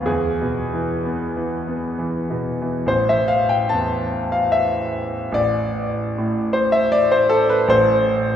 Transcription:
Already playing: D2 F3 B3 F5
0.06 E2 G#4
0.41 B2
0.73 E3
1.05 B3
1.36 E3
1.67 B3
1.99 E3
2.30 B2
2.62 E3
2.86 A1 C5
3.09 E5
3.28 F5
3.49 G5
3.69 E2 A5
4.32 F5
4.52 E5
5.32 A1 D5
6.18 A2
6.53 C5
6.72 E5
6.92 D5
7.12 C5
7.29 A4
7.50 B4
7.68 A1 C5

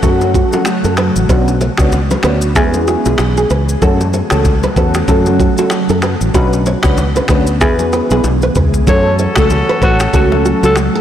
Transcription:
Already playing: C#3 F#3 A3 F#4
0.03 F#2 F#3 A3 C#4 F#4 A4, kick, low conga, shaker
0.21 low bongo, shaker
0.34 F#4, kick, shaker
0.52 F#3 A3 C#4 F#4, low bongo, shaker
0.65 finger snap, cross-stick, high bongo, shaker
0.84 F#2 A4, shaker
0.97 B4, finger snap, cross-stick, shaker
1.16 A1, shaker
1.29 B1 B3 C#4 D4 F#4 B4, kick, low conga, shaker
1.48 high bongo, shaker
1.61 C#5, low bongo, shaker
1.77 C#2 B3 C#4 D4 F#4, finger snap, kick, cross-stick, shaker
1.92 high bongo, low conga, shaker
2.10 B4, low bongo, shaker
2.23 D2 B3 C#4 D4 F#4 B4, finger snap, cross-stick, shaker
2.42 shaker
2.55 E2 G#3 B3 E4 G#4, kick, low conga, shaker
2.74 low bongo, shaker
2.88 F#4, cross-stick, shaker
3.05 B1 G#3 B3 E4 F#4 G#4, low bongo, shaker
3.18 B1, finger snap, cross-stick, high bongo, shaker
3.37 G#4, shaker
3.50 C#2 B4, shaker
3.69 shaker
3.81 F#2 C#3 F#3 A3 C#4 F#4 A4, kick, low conga, shaker
4.01 high bongo, shaker
4.13 C#5, low bongo, shaker
4.30 C#2 A3 C#4 F#4 A4, finger snap, cross-stick, shaker
4.45 kick, high bongo, low conga, shaker
4.63 B4, low bongo, shaker
4.76 E2 A3 C#4 F#4 A4 B4, kick, shaker
4.94 finger snap, cross-stick, shaker
5.08 F#2 A3 C#4 F#4 A4, kick, low conga, shaker
5.26 low bongo, shaker
5.40 F#4, kick, shaker
5.58 A3 C#4 F#4 A4, low bongo, shaker
5.70 finger snap, cross-stick, high bongo, shaker
5.89 F#2 A4, shaker
6.02 B4, finger snap, cross-stick, shaker
6.21 A1, shaker
6.34 B1 B3 C#4 D4 F#4 B4, kick, low conga, shaker
6.53 high bongo, shaker
6.66 C#5, low bongo, shaker
6.83 C#2 C#4 D4 F#4 B4, finger snap, kick, cross-stick, shaker
6.97 high bongo, low conga, shaker
7.16 B4, low bongo, shaker
7.28 D2 C#4 D4 F#4 B4, finger snap, kick, cross-stick, shaker
7.47 shaker
7.61 E2 B3 E4 G#4 B4, kick, low conga, shaker
7.79 low bongo, shaker
7.93 B4, cross-stick, shaker
8.11 B1 B3 E4 G#4 B4, low bongo, shaker
8.24 B1, high tom, high bongo, shaker
8.42 B4, shaker
8.55 C#2 B4, mid tom, shaker
8.74 floor tom, shaker
8.87 F#2 F#3 A3 C#4 F#4 A4 C#5, kick, low conga, shaker
9.19 C#5, shaker
9.36 C#2 A3 C#4 F#4 A4, finger snap, kick, cross-stick, shaker
9.50 high bongo, low conga, shaker
9.69 B4
9.82 A1 A3 C#4 F#4 A4 B4, kick, shaker
10.00 finger snap, cross-stick, shaker
10.13 C#2 A3 C#4 F#4 A4, kick, low conga, shaker
10.32 low bongo
10.45 F#4, shaker
10.63 C#2 A3 C#4 F#4 A4, low bongo, shaker
10.76 finger snap, cross-stick, high bongo, shaker
10.95 A4

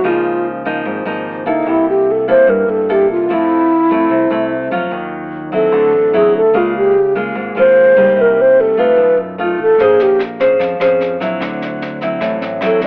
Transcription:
0.04 C#2 C#3 F3 A#3 D#4
0.08 F4
0.65 F3 A#3 D#4
0.85 G#1 G#2
1.05 G#1 F3 A#3 D#4
1.46 C#2 A#3 D#4 E4 A4
1.66 C2 C3 E4
1.89 G4
2.11 A4
2.28 A#3 E4 A4 C5
2.47 G2 A#4
2.68 G2 A4
2.89 A#3 E4 G4 A4
3.08 C2 F4
3.29 F2 F3 A3 C4 E4
3.33 E4
3.91 A3 C4 E4
4.10 C2 C3
4.30 C2 A3 C4 E4
4.71 F2 F#3 C#4 F4
4.91 D#2 D#3
5.52 F#3 C4 E4 A4
5.72 D2 D3
5.92 A1
6.13 F#3 C4 E4 G#4
6.33 D2 A4
6.53 C#2 C#3 G#3 A#3 F4
6.57 F4
6.77 G4
7.15 G#3 A#3 F4
7.35 G#1 G#2
7.55 G#1 G#3 A#3 F4
7.59 C5
7.96 C#2 G3 A#3 D#4
8.16 C2 C3
8.21 A#4
8.41 C5
8.61 A4
8.77 A3 D#4 F4 B4
8.96 B1 B2
9.17 F#2
9.38 A3 D#4 F4
9.43 F4
9.58 A1
9.62 A4
9.78 A#1 A#3 C#4 G#4 C5, kick, snare
9.84 G#4
9.99 G4, snare
10.19 cross-stick, snare
10.39 C#4 G#4 C5, kick, snare
10.59 F2 F3, kick, snare
10.80 F2 C#4 G#4 C5, cross-stick, snare
11.00 snare
11.20 A#1 F#3 C4 E4, kick, snare
11.40 D2 D3, kick, cross-stick, snare
11.61 snare
11.81 snare
12.01 F#3 C4 E4, kick, snare
12.21 A1 A2, kick, cross-stick, snare
12.41 A1, snare
12.61 F#3 C4 E4, cross-stick, snare
12.66 A4
12.81 D2, kick, snare

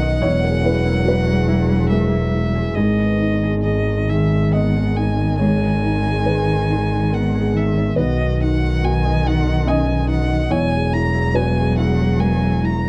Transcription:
Already playing: B1 D#3 C#4 D#4 F#4 C#5 D#5 F#5
0.02 D#5
0.22 E1 E2 F#3 E4 C#5
0.44 G#4 A#4
0.62 E4 B4
0.85 E4 A#4
1.05 F#4 B4
1.27 G#4
1.47 E4
1.69 G#4
1.90 G#3 A#4 E5
2.11 E4
2.34 E4
2.55 G#4
2.75 G#1 G#2 D#3 G#4 A#4 D#5
2.99 B3
3.20 D#4
3.43 G#4
3.63 G#4 D#5 D#6
4.09 D#3 G#4 E5
4.52 B3 D#5 F#5
4.76 G#4
4.97 D#4 G#5
5.39 G#2 G#4 C#5 G#5
5.84 D#4
6.07 G#4
6.26 G#4 B4
6.70 D#4 G#4
7.11 B3 A#4 F#5
7.35 G#4
7.54 D#3 E5
7.77 C#5
7.96 B1 D#3 F#4 B4 D#5
8.20 D#5
8.41 D#4 F#5
8.84 F#4 F#5 G#5
9.05 D#5
9.25 D#4 F#5
9.46 D#5
9.66 C#4 D#5 G#5
10.08 D#4 F#5
10.30 D#5
10.49 E1 E2 F#3 E4 C#5 G#5
10.72 G#4
10.92 E4 A#5
11.14 E4
11.34 B3 F#4 B4 G#5
11.56 G#4
11.77 E4 F#5
11.99 G#4
12.20 G#3 A#4 G#5
12.43 E4
12.63 E4 A#5

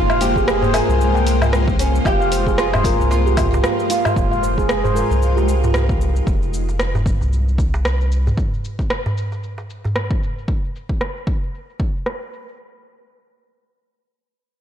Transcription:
Already playing: F1 G#3 A#3 F4 C5
0.10 F5, cabasa, low woodblock
0.21 G4 C5, open hi-hat, cabasa
0.36 G#4, kick, darbuka ka, cabasa
0.47 G#4, cross-stick, cabasa
0.62 C5, darbuka ka, darbuka dum, cabasa
0.73 G#4 A#4, open hi-hat, cabasa, low woodblock
0.88 C2, darbuka ka, cabasa
1.01 cabasa
1.15 G5, darbuka ka, cabasa
1.27 open hi-hat, darbuka tek, cabasa
1.41 darbuka ka, darbuka dum, cabasa, low woodblock
1.53 cross-stick, cabasa
1.68 kick, cabasa
1.79 C#4, open hi-hat, cabasa
1.95 cabasa
2.05 F1 F4 G4, kick, cabasa, low woodblock
2.21 F5, cabasa
2.32 C5, open hi-hat, cabasa
2.47 G#4, kick, darbuka ka, cabasa
2.58 F4 G#4, cross-stick, cabasa
2.73 C5, darbuka ka, darbuka tek, darbuka dum, cabasa, low woodblock
2.84 A#4, kick, open hi-hat, cabasa
3.00 C2, darbuka ka, cabasa
3.11 F4, darbuka tek, cabasa
3.26 G4, cabasa
3.37 kick, open hi-hat, darbuka tek, darbuka dum, cabasa, low woodblock
3.53 darbuka tek, cabasa
3.64 F4, cross-stick, cabasa
3.80 cabasa
3.90 F4, open hi-hat, darbuka tek, cabasa
4.05 darbuka dum, cabasa, low woodblock
4.16 F1 G#3 D#4 F4, kick, cabasa
4.32 F5, cabasa
4.43 C5, cabasa
4.58 G#4, kick, darbuka ka, cabasa
4.69 G#4, cross-stick, cabasa
4.84 C5, darbuka ka, darbuka dum, cabasa
4.95 A#4, cabasa
5.11 C2, darbuka ka, cabasa
5.22 cabasa
5.37 G4, darbuka ka, cabasa
5.49 cabasa
5.64 darbuka ka, darbuka dum, cabasa
5.74 cross-stick, cabasa
5.89 kick, cabasa
6.01 cabasa
6.16 cabasa
6.27 F1, kick, cabasa
6.42 cabasa
6.54 cabasa
6.69 darbuka ka, cabasa
6.79 cross-stick, cabasa
6.95 darbuka ka, darbuka tek, darbuka dum, cabasa
7.06 kick, cabasa
7.21 C2, darbuka ka, cabasa
7.33 cabasa
7.48 cabasa
7.58 kick, darbuka tek, cabasa
7.74 darbuka tek, cabasa
7.85 cross-stick, cabasa
8.01 cabasa
8.12 cabasa
8.27 darbuka dum, cabasa
8.38 kick, cabasa
8.54 cabasa
8.65 cabasa
8.79 kick, darbuka ka, cabasa
8.90 cross-stick, cabasa
9.06 darbuka ka, darbuka dum, cabasa
9.18 cabasa
9.32 darbuka ka, cabasa
9.44 cabasa
9.58 darbuka ka, cabasa
9.70 cabasa
9.85 darbuka ka, darbuka dum, cabasa
9.96 cross-stick, cabasa
10.11 kick, cabasa
10.23 cabasa
10.38 cabasa
10.48 kick, cabasa
10.65 cabasa
10.76 cabasa
10.89 kick, cabasa
11.01 cross-stick, cabasa
11.17 cabasa
11.27 kick, cabasa
11.43 cabasa
11.55 cabasa
11.70 cabasa
11.80 kick, cabasa
11.96 cabasa
12.06 cross-stick, cabasa
12.22 cabasa
12.33 cabasa
12.49 cabasa

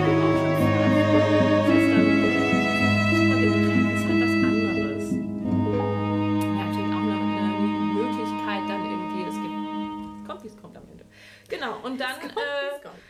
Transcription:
Already playing: G#2 D#3 D#4 G#4
0.05 E4 G#4 C#5
0.33 D#3
0.59 G#2 D#4
0.87 G#3
1.14 G#4
1.40 G#3
1.67 C#4 E4 E5
1.97 G#3
2.24 B3 G#4
2.52 G#3
2.80 G#2 G#3
3.12 E4
3.43 G#4
3.75 G#3
4.09 E4 E5
4.42 G#3
4.77 G#4
5.11 G#3
5.45 G#2 G#3 D#4
5.51 G#3
5.59 D#4
5.66 G#4
5.73 B4
5.80 G#5

